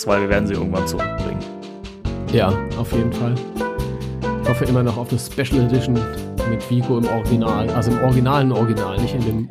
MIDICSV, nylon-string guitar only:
0, 0, Header, 1, 2, 480
1, 0, Start_track
1, 0, Tempo, 432277
1, 1321, Time_signature, 4, 2, 24, 8
1, 10446, End_track
2, 0, Start_track
2, 0, Title_t, "Nylon-string guitar"
2, 0, Program_c, 0, 24
2, 0, Note_on_c, 0, 57, 58
2, 104, Note_on_c, 0, 64, 72
2, 111, Note_on_c, 0, 67, 61
2, 334, Note_off_c, 0, 57, 0
2, 348, Note_on_c, 0, 52, 56
2, 794, Note_off_c, 0, 64, 0
2, 795, Note_off_c, 0, 67, 0
2, 838, Note_on_c, 0, 64, 59
2, 841, Note_on_c, 0, 67, 56
2, 847, Note_on_c, 0, 72, 72
2, 1149, Note_off_c, 0, 64, 0
2, 1149, Note_off_c, 0, 67, 0
2, 1153, Note_off_c, 0, 72, 0
2, 1291, Note_off_c, 0, 52, 0
2, 1313, Note_on_c, 0, 55, 66
2, 1322, Note_on_c, 0, 65, 55
2, 1323, Note_on_c, 0, 62, 59
2, 1327, Note_on_c, 0, 70, 73
2, 1965, Note_off_c, 0, 62, 0
2, 1967, Note_off_c, 0, 65, 0
2, 1970, Note_off_c, 0, 70, 0
2, 2255, Note_off_c, 0, 55, 0
2, 2275, Note_on_c, 0, 54, 55
2, 2277, Note_on_c, 0, 58, 52
2, 2282, Note_on_c, 0, 64, 57
2, 2285, Note_on_c, 0, 68, 67
2, 2480, Note_off_c, 0, 58, 0
2, 2484, Note_off_c, 0, 64, 0
2, 2485, Note_off_c, 0, 68, 0
2, 2515, Note_on_c, 0, 58, 60
2, 2522, Note_on_c, 0, 64, 54
2, 2523, Note_on_c, 0, 68, 60
2, 3201, Note_off_c, 0, 58, 0
2, 3203, Note_off_c, 0, 64, 0
2, 3204, Note_off_c, 0, 68, 0
2, 3215, Note_off_c, 0, 54, 0
2, 3229, Note_on_c, 0, 53, 56
2, 3233, Note_on_c, 0, 57, 54
2, 3241, Note_on_c, 0, 64, 52
2, 3243, Note_on_c, 0, 67, 69
2, 3377, Note_off_c, 0, 57, 0
2, 3379, Note_off_c, 0, 64, 0
2, 3384, Note_off_c, 0, 67, 0
2, 3473, Note_on_c, 0, 57, 65
2, 3478, Note_on_c, 0, 64, 57
2, 3482, Note_on_c, 0, 67, 67
2, 3920, Note_off_c, 0, 57, 0
2, 3921, Note_off_c, 0, 64, 0
2, 3924, Note_off_c, 0, 67, 0
2, 3941, Note_on_c, 0, 57, 63
2, 3948, Note_on_c, 0, 64, 70
2, 3955, Note_on_c, 0, 67, 77
2, 4173, Note_off_c, 0, 53, 0
2, 4192, Note_on_c, 0, 48, 61
2, 4634, Note_off_c, 0, 57, 0
2, 4636, Note_off_c, 0, 64, 0
2, 4640, Note_off_c, 0, 67, 0
2, 4689, Note_on_c, 0, 57, 61
2, 4689, Note_on_c, 0, 64, 65
2, 4693, Note_on_c, 0, 67, 71
2, 4994, Note_off_c, 0, 64, 0
2, 4996, Note_off_c, 0, 57, 0
2, 4997, Note_off_c, 0, 67, 0
2, 5134, Note_off_c, 0, 48, 0
2, 5160, Note_on_c, 0, 55, 57
2, 5165, Note_on_c, 0, 65, 62
2, 5166, Note_on_c, 0, 59, 55
2, 5171, Note_on_c, 0, 69, 61
2, 5808, Note_off_c, 0, 59, 0
2, 5810, Note_off_c, 0, 65, 0
2, 5811, Note_off_c, 0, 69, 0
2, 6099, Note_off_c, 0, 55, 0
2, 6122, Note_on_c, 0, 50, 55
2, 6130, Note_on_c, 0, 59, 58
2, 6134, Note_on_c, 0, 65, 61
2, 6136, Note_on_c, 0, 69, 67
2, 7047, Note_off_c, 0, 59, 0
2, 7047, Note_off_c, 0, 65, 0
2, 7052, Note_off_c, 0, 69, 0
2, 7060, Note_off_c, 0, 50, 0
2, 7090, Note_on_c, 0, 48, 61
2, 7095, Note_on_c, 0, 55, 56
2, 7097, Note_on_c, 0, 59, 57
2, 7101, Note_on_c, 0, 64, 63
2, 7398, Note_off_c, 0, 55, 0
2, 7399, Note_off_c, 0, 59, 0
2, 7402, Note_off_c, 0, 64, 0
2, 7578, Note_on_c, 0, 55, 54
2, 7585, Note_on_c, 0, 59, 59
2, 7587, Note_on_c, 0, 64, 61
2, 7894, Note_off_c, 0, 55, 0
2, 7896, Note_off_c, 0, 59, 0
2, 7898, Note_off_c, 0, 64, 0
2, 8023, Note_off_c, 0, 48, 0
2, 8051, Note_on_c, 0, 45, 53
2, 8054, Note_on_c, 0, 55, 58
2, 8055, Note_on_c, 0, 58, 65
2, 8060, Note_on_c, 0, 61, 62
2, 8188, Note_off_c, 0, 58, 0
2, 8189, Note_off_c, 0, 55, 0
2, 8193, Note_off_c, 0, 61, 0
2, 8293, Note_on_c, 0, 55, 61
2, 8298, Note_on_c, 0, 58, 58
2, 8302, Note_on_c, 0, 61, 73
2, 8970, Note_off_c, 0, 55, 0
2, 8972, Note_off_c, 0, 58, 0
2, 8974, Note_off_c, 0, 61, 0
2, 8984, Note_off_c, 0, 45, 0
2, 9004, Note_on_c, 0, 50, 57
2, 9005, Note_on_c, 0, 57, 56
2, 9007, Note_on_c, 0, 60, 53
2, 9018, Note_on_c, 0, 65, 60
2, 9312, Note_off_c, 0, 57, 0
2, 9316, Note_off_c, 0, 60, 0
2, 9317, Note_off_c, 0, 65, 0
2, 9484, Note_on_c, 0, 57, 65
2, 9489, Note_on_c, 0, 60, 58
2, 9497, Note_on_c, 0, 65, 69
2, 9940, Note_off_c, 0, 50, 0
2, 9944, Note_off_c, 0, 57, 0
2, 9946, Note_off_c, 0, 60, 0
2, 9951, Note_off_c, 0, 65, 0
2, 9963, Note_on_c, 0, 43, 64
2, 9970, Note_on_c, 0, 53, 62
2, 9970, Note_on_c, 0, 59, 56
2, 9977, Note_on_c, 0, 62, 69
2, 10167, Note_off_c, 0, 53, 0
2, 10169, Note_off_c, 0, 59, 0
2, 10170, Note_off_c, 0, 62, 0
2, 10201, Note_on_c, 0, 53, 53
2, 10212, Note_on_c, 0, 59, 61
2, 10213, Note_on_c, 0, 62, 58
2, 10446, Note_off_c, 0, 43, 0
2, 10446, Note_off_c, 0, 53, 0
2, 10446, Note_off_c, 0, 59, 0
2, 10446, Note_off_c, 0, 62, 0
2, 10446, End_track
0, 0, End_of_file